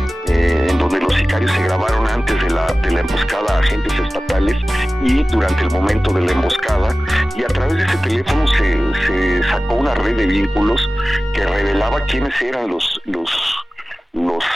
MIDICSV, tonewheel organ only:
0, 0, Header, 1, 2, 480
1, 0, Start_track
1, 0, Key_signature, -2, "minor"
1, 0, Tempo, 800320
1, 1129, Time_signature, 4, 2, 24, 8
1, 8416, End_track
2, 0, Start_track
2, 0, Title_t, "Tonewheel organ"
2, 0, Program_c, 0, 16
2, 0, Note_on_c, 0, 66, 102
2, 55, Note_on_c, 0, 69, 93
2, 69, Note_off_c, 0, 66, 0
2, 416, Note_on_c, 0, 62, 108
2, 421, Note_off_c, 0, 69, 0
2, 898, Note_on_c, 0, 66, 94
2, 907, Note_off_c, 0, 62, 0
2, 1132, Note_on_c, 0, 67, 93
2, 1141, Note_off_c, 0, 66, 0
2, 1499, Note_on_c, 0, 66, 95
2, 1506, Note_off_c, 0, 67, 0
2, 1608, Note_on_c, 0, 67, 95
2, 1615, Note_off_c, 0, 66, 0
2, 1848, Note_on_c, 0, 70, 99
2, 1856, Note_off_c, 0, 67, 0
2, 2082, Note_off_c, 0, 70, 0
2, 2089, Note_on_c, 0, 70, 101
2, 2334, Note_on_c, 0, 62, 88
2, 2336, Note_off_c, 0, 70, 0
2, 2747, Note_off_c, 0, 62, 0
2, 2775, Note_on_c, 0, 67, 68
2, 2813, Note_off_c, 0, 67, 0
2, 2816, Note_on_c, 0, 66, 89
2, 3748, Note_off_c, 0, 66, 0
2, 3781, Note_on_c, 0, 67, 83
2, 4022, Note_off_c, 0, 67, 0
2, 4022, Note_on_c, 0, 66, 78
2, 4712, Note_off_c, 0, 66, 0
2, 4985, Note_on_c, 0, 70, 83
2, 7352, Note_off_c, 0, 70, 0
2, 8416, End_track
0, 0, End_of_file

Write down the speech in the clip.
eh, en donde los sicarios se grabaron antes de la, de la emboscada a agentes estatales y durante el momento de la emboscada, y a través de ese teléfono se, se sacó una red de vínculos que revelaba quiénes eran los, los los,